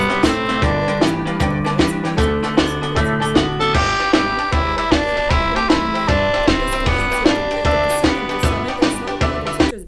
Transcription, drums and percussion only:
0.09 snare, closed hi-hat
0.23 kick, snare, closed hi-hat
0.49 snare, closed hi-hat
0.62 kick, snare, closed hi-hat
0.88 closed hi-hat
1.01 snare, closed hi-hat
1.27 closed hi-hat
1.40 kick, closed hi-hat
1.66 snare, closed hi-hat
1.79 kick, snare, closed hi-hat
2.05 snare, closed hi-hat
2.18 kick, snare, closed hi-hat
2.43 snare, closed hi-hat
2.58 snare, closed hi-hat
2.83 closed hi-hat
2.96 kick, closed hi-hat
3.22 closed hi-hat
3.35 kick, snare, closed hi-hat
3.61 snare, closed hi-hat
3.74 kick, snare, crash
4.00 snare, ride
4.13 snare, ride
4.38 ride
4.52 kick, ride
4.78 ride
4.92 kick, snare, ride
5.17 ride
5.31 kick, ride
5.56 snare, ride
5.70 snare, ride
5.95 ride
6.08 kick, ride
6.34 snare, ride
6.47 kick, snare, ride
6.72 ride
6.86 kick, snare, ride
7.12 ride
7.25 snare, ride
7.51 ride
7.65 kick, ride
7.90 snare, ride
8.04 kick, snare, ride
8.29 ride
8.43 kick, snare, ride
8.68 snare, ride
8.82 snare, ride
9.07 ride
9.21 kick, ride
9.46 snare, ride
9.60 kick, snare, ride

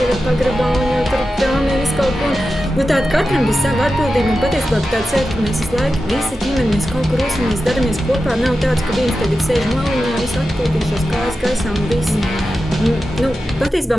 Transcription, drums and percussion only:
0.11 snare, ride
0.42 ride
0.74 kick, ride
1.06 kick, ride
1.37 snare, ride
1.69 ride
2.01 snare
2.33 snare
2.49 snare
2.64 high tom
2.95 high tom
3.10 mid tom
3.26 mid tom
3.58 mid tom
3.73 mid tom
3.89 mid tom
4.20 floor tom
4.36 floor tom
4.52 kick, crash
4.68 kick
4.83 kick, ride
5.00 snare
5.15 snare, ride
5.31 kick
5.47 kick, ride
5.62 kick
5.78 kick, ride
5.94 kick
6.10 kick, ride
6.40 snare, ride
6.57 kick
6.72 kick, ride
6.88 kick
7.03 kick, ride
7.20 kick
7.35 kick, ride
7.51 kick
7.66 snare, ride
7.83 kick
7.99 kick, ride
8.14 kick
8.29 ride
8.46 kick
8.62 kick, ride
8.77 kick
8.92 snare, ride
9.09 kick
9.24 kick, ride
9.40 kick
9.55 kick, ride
9.71 kick
9.86 kick, ride
10.03 snare
10.17 snare, ride
10.34 kick
10.49 kick, ride
10.66 kick
10.81 kick, ride
10.97 kick
11.13 kick, ride
11.44 snare, ride
11.60 kick
11.76 kick, ride
11.92 kick
12.07 kick, ride
12.23 kick
12.39 kick, ride
12.55 kick, snare
12.71 snare, ride
12.86 kick
13.02 kick, ride
13.18 kick
13.34 ride
13.49 kick
13.65 kick, ride

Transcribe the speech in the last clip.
jau ir pagrabā un jau tur krāpē visu kaut ko. Un, nu, tāda katram bija sava atbildība. Un patiesībā bija tāda sajūta, ka mēs visu laiku, visa ģimene, mēs kaut kur rosimies, daramies kopā. Nav tāds, ka viens tagad sēž maliņā, es atpūtīšos kājas gaisā un viss. Mm -hmm. nu, patiesībā